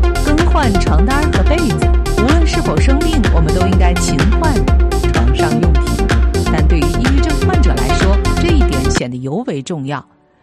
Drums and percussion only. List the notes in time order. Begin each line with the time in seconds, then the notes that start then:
0.15 open hi-hat
0.27 closed hi-hat
0.39 kick, clap, closed hi-hat
0.63 mid tom, open hi-hat
0.75 closed hi-hat
0.87 kick, closed hi-hat
1.11 open hi-hat
1.22 closed hi-hat
1.34 kick, clap, closed hi-hat
1.46 mid tom
1.58 open hi-hat
1.70 closed hi-hat
1.82 kick, closed hi-hat
2.06 open hi-hat
2.18 closed hi-hat
2.30 kick, clap, closed hi-hat
2.53 open hi-hat
2.65 closed hi-hat
2.77 kick, closed hi-hat
3.01 open hi-hat
3.13 closed hi-hat
3.25 kick, clap, closed hi-hat
3.37 mid tom
3.49 open hi-hat
3.61 closed hi-hat, mid tom
3.72 kick, closed hi-hat
3.96 open hi-hat
4.08 closed hi-hat
4.20 kick, clap, closed hi-hat
4.44 mid tom, open hi-hat
4.56 closed hi-hat
4.68 kick, closed hi-hat
4.92 open hi-hat
5.03 closed hi-hat
5.15 kick, clap, closed hi-hat
5.27 mid tom
5.39 open hi-hat
5.51 closed hi-hat
5.63 kick, closed hi-hat
5.87 open hi-hat
5.99 closed hi-hat
6.11 kick, clap, closed hi-hat
6.34 open hi-hat
6.46 closed hi-hat
6.58 kick, closed hi-hat
6.82 open hi-hat
6.94 closed hi-hat
7.06 kick, clap, closed hi-hat
7.18 mid tom
7.30 open hi-hat
7.42 closed hi-hat, mid tom
7.53 kick, closed hi-hat
7.77 open hi-hat
7.89 closed hi-hat
8.01 kick, clap, closed hi-hat
8.25 mid tom, open hi-hat
8.37 closed hi-hat
8.49 kick, closed hi-hat
8.72 open hi-hat
8.84 closed hi-hat